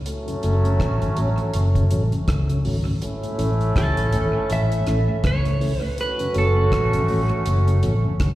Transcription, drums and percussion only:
0.06 closed hi-hat medium
0.28 closed hi-hat soft
0.43 closed hi-hat medium
0.65 closed hi-hat soft
0.80 kick loud
0.80 cross-stick loud
0.80 closed hi-hat medium
1.02 closed hi-hat medium
1.17 closed hi-hat medium
1.38 closed hi-hat soft
1.54 closed hi-hat loud
1.75 kick medium
1.75 closed hi-hat medium
1.91 closed hi-hat medium
2.12 closed hi-hat soft
2.28 kick loud
2.28 cross-stick loud
2.28 closed hi-hat medium
2.49 closed hi-hat soft
2.65 open hi-hat medium
3.02 closed hi-hat medium
3.23 closed hi-hat soft
3.39 closed hi-hat medium
3.61 closed hi-hat soft
3.76 kick loud
3.76 cross-stick loud
3.76 closed hi-hat medium
3.97 closed hi-hat medium
4.13 closed hi-hat medium
4.50 closed hi-hat medium
4.72 closed hi-hat medium
4.87 cross-stick medium
4.87 closed hi-hat medium
5.24 kick loud
5.24 cross-stick loud
5.24 closed hi-hat medium
5.45 closed hi-hat medium
5.61 open hi-hat medium
5.98 closed hi-hat medium
6.19 closed hi-hat soft
6.34 closed hi-hat medium
6.72 kick loud
6.72 cross-stick loud
6.72 closed hi-hat medium
6.93 closed hi-hat medium
7.08 open hi-hat soft
7.29 closed hi-hat soft
7.46 closed hi-hat loud
7.68 closed hi-hat medium
7.83 closed hi-hat medium
8.20 kick loud
8.20 cross-stick loud
8.20 closed hi-hat medium

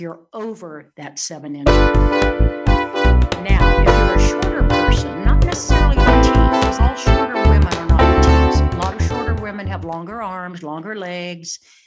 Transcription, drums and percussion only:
1.67 cajon bass loud
1.95 cajon bass medium
2.12 cajon slap soft
2.22 cajon slap loud
2.50 cajon slap soft
2.67 cajon bass medium
3.05 cajon bass medium
3.22 cajon slap medium
3.32 cajon slap loud
3.49 cajon bass medium
3.60 cajon bass medium
3.77 cajon slap soft
3.87 cajon bass loud
4.15 cajon slap soft
4.32 cajon slap soft
4.42 cajon slap loud
4.70 cajon bass medium
4.88 cajon slap soft
4.97 cajon bass medium
5.25 cajon slap soft
5.42 cajon bass loud
5.42 cajon slap medium
5.52 cajon slap loud
5.81 cajon slap soft
5.97 cajon slap soft
6.07 cajon bass loud
6.35 cajon bass medium
6.52 cajon slap soft
6.62 cajon slap loud
6.62 clap medium
6.90 cajon slap soft
7.07 cajon bass medium
7.18 cajon slap soft
7.45 cajon bass medium
7.62 cajon slap medium
7.72 cajon slap loud
7.72 clap medium
7.89 cajon bass medium
8.00 cajon bass medium
8.17 cajon slap soft
8.27 cajon bass loud
8.55 cajon slap soft
8.72 cajon bass medium
8.83 cajon slap loud
8.83 clap medium
9.10 cajon bass loud
9.38 cajon bass medium
9.65 cajon slap soft
9.83 cajon bass loud
9.83 cajon slap medium
9.92 cajon slap loud
9.92 clap medium

